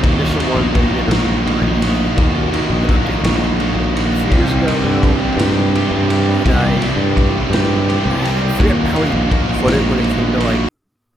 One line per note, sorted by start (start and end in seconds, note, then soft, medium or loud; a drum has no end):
0.02 0.33 D#2 loud
0.02 0.74 D#3 loud
0.02 0.41 A#3 loud
0.02 0.40 D#4 medium
0.02 0.39 F#4 loud
0.02 kick loud
0.02 ride loud
0.40 0.75 A#3 medium
0.40 0.75 D#4 medium
0.40 0.75 F#4 medium
0.40 ride medium
0.55 0.86 A#1 medium
0.74 1.44 D#3 medium
0.74 1.09 A#3 medium
0.74 1.08 D#4 medium
0.74 1.07 F#4 medium
0.74 kick medium
0.74 ride medium
1.08 1.54 A#1 loud
1.08 1.45 A#3 medium
1.08 1.46 D#4 medium
1.08 1.46 F#4 medium
1.08 snare loud
1.08 ride loud
1.46 2.15 D#3 medium
1.46 1.82 A#3 medium
1.46 1.82 D#4 medium
1.46 1.81 F#4 medium
1.46 ride medium
1.62 2.08 A#1 loud
1.82 2.16 A#3 medium
1.82 2.17 D#4 medium
1.82 2.17 F#4 medium
1.82 ride medium
2.16 2.47 D#2 loud
2.16 2.87 D#3 medium
2.16 2.52 A#3 medium
2.16 2.52 D#4 medium
2.16 2.50 F#4 loud
2.16 kick loud
2.16 ride medium
2.51 2.88 A#3 medium
2.51 2.89 D#4 medium
2.51 2.89 F#4 medium
2.51 ride medium
2.70 3.00 A#1 medium
2.88 3.60 D#3 medium
2.88 3.25 A#3 medium
2.88 3.24 D#4 medium
2.88 3.23 F#4 medium
2.88 kick medium
2.88 ride medium
3.23 3.69 A#1 loud
3.23 3.60 A#3 medium
3.23 3.61 D#4 medium
3.23 3.62 F#4 medium
3.23 snare loud
3.23 ride loud
3.60 4.29 D#3 medium
3.60 3.97 A#3 medium
3.60 3.96 D#4 medium
3.60 3.95 F#4 medium
3.60 ride medium
3.76 4.21 A#1 loud
3.96 4.30 A#3 medium
3.96 4.30 D#4 medium
3.96 4.29 F#4 medium
3.96 ride medium
4.30 4.61 C2 loud
4.30 6.43 C3 medium
4.30 5.01 E3 medium
4.30 4.68 G3 loud
4.30 4.66 C4 loud
4.30 4.66 G4 loud
4.30 kick loud
4.30 crash medium
4.67 5.02 G3 medium
4.67 5.03 C4 medium
4.67 5.03 G4 medium
4.67 ride medium
4.84 5.14 G2 medium
5.01 5.73 E3 medium
5.01 5.38 G3 medium
5.01 5.37 C4 medium
5.01 5.36 G4 medium
5.01 kick medium
5.01 ride medium
5.37 5.82 G2 loud
5.37 5.73 G3 medium
5.37 5.74 C4 medium
5.37 5.75 G4 medium
5.37 snare loud
5.37 ride loud
5.74 6.43 E3 medium
5.74 6.10 G3 medium
5.74 6.09 C4 medium
5.74 6.08 G4 medium
5.74 ride medium
5.91 6.36 G2 loud
6.09 6.43 G3 medium
6.09 6.44 C4 medium
6.09 6.44 G4 medium
6.09 ride medium
6.44 6.76 C2 loud
6.44 7.16 C3 medium
6.44 7.13 E3 medium
6.44 6.81 G3 loud
6.44 6.80 C4 loud
6.44 6.79 G4 loud
6.44 kick loud
6.44 ride loud
6.80 7.15 G3 medium
6.80 7.15 C4 medium
6.80 7.15 G4 medium
6.80 ride medium
6.96 7.27 G2 medium
7.14 7.86 E3 medium
7.14 7.52 G3 medium
7.14 7.51 C4 medium
7.14 7.50 G4 medium
7.14 kick medium
7.14 ride medium
7.50 7.96 G2 medium
7.50 7.87 G3 medium
7.50 7.88 C4 medium
7.50 7.88 G4 medium
7.50 ride medium
7.54 snare loud
7.87 8.57 E3 medium
7.87 8.24 G3 medium
7.87 8.23 C4 medium
7.87 8.21 G4 medium
7.87 ride medium
8.05 8.51 C2 loud
8.23 8.58 G3 medium
8.23 8.57 C4 medium
8.23 8.57 G4 medium
8.23 ride medium
8.59 8.90 D#2 loud
8.59 9.28 D#3 medium
8.59 8.95 A#3 medium
8.59 8.94 D#4 loud
8.59 8.92 F#4 loud
8.59 kick loud
8.59 ride medium
8.94 9.29 A#3 medium
8.94 9.30 D#4 medium
8.94 9.30 F#4 medium
8.94 ride medium
9.13 9.43 A#1 medium
9.29 9.99 D#3 medium
9.29 9.66 A#3 medium
9.29 9.66 D#4 medium
9.29 9.65 F#4 medium
9.29 kick medium
9.29 ride medium
9.66 10.11 A#1 loud
9.66 10.00 A#3 medium
9.66 10.00 D#4 medium
9.66 10.01 F#4 medium
9.66 snare loud
9.66 ride medium
10.00 10.69 D#3 medium
10.00 10.38 A#3 medium
10.00 10.37 D#4 medium
10.00 10.36 F#4 medium
10.04 ride medium
10.18 10.64 A#1 medium
10.37 10.69 A#3 medium
10.37 10.69 D#4 medium
10.37 10.69 F#4 medium
10.37 ride medium